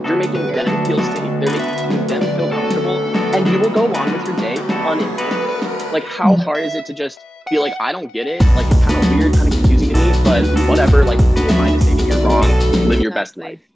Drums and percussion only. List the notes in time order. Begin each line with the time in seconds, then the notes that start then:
0.23 closed hi-hat
0.54 cross-stick
0.67 snare
0.85 closed hi-hat
0.98 snare
1.16 closed hi-hat
1.47 closed hi-hat
1.50 closed hi-hat
1.53 closed hi-hat
1.56 closed hi-hat
1.59 closed hi-hat
1.64 closed hi-hat
1.68 closed hi-hat
1.73 closed hi-hat
1.78 closed hi-hat
1.90 snare
2.09 closed hi-hat
2.22 snare
2.71 snare, closed hi-hat
3.15 snare
3.33 closed hi-hat
3.45 snare
3.64 closed hi-hat
3.76 snare
3.94 closed hi-hat
4.07 snare
4.26 closed hi-hat
4.38 snare
4.56 closed hi-hat
4.69 snare
5.00 snare
5.18 closed hi-hat
5.31 snare
5.62 snare
5.80 closed hi-hat
8.40 kick, open hi-hat, crash, shekere
8.59 open hi-hat, shekere
8.71 kick, cross-stick, open hi-hat
8.89 open hi-hat, shekere
9.02 snare, open hi-hat, shekere
9.20 open hi-hat, shekere
9.33 kick, open hi-hat
9.51 cross-stick, open hi-hat, shekere
9.64 kick, open hi-hat, shekere
9.82 open hi-hat, shekere
9.95 open hi-hat
10.13 open hi-hat, shekere
10.25 snare, open hi-hat, shekere
10.44 open hi-hat, shekere
10.57 open hi-hat
10.75 open hi-hat, shekere
10.77 open hi-hat
10.82 open hi-hat
10.84 open hi-hat
10.86 kick, open hi-hat, shekere
10.88 open hi-hat
11.07 shekere
11.19 kick, cross-stick, open hi-hat
11.37 open hi-hat, shekere
11.48 snare, open hi-hat, shekere
11.67 open hi-hat, shekere
11.81 kick, open hi-hat
11.99 cross-stick, open hi-hat, shekere
12.11 open hi-hat, shekere
12.30 open hi-hat, shekere
12.43 open hi-hat
12.60 open hi-hat, shekere
12.73 snare, open hi-hat, shekere
12.92 open hi-hat, shekere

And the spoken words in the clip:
You're making Yeah. them feel safe. They're making them feel comfortable, and you will go on with your day unimpacted. Like, how Yeah. hard is it to just be like, I don't get it? Like, it's kind of weird, kind of confusing to me, but whatever. Like, who am I to say that you're wrong? Live your best life.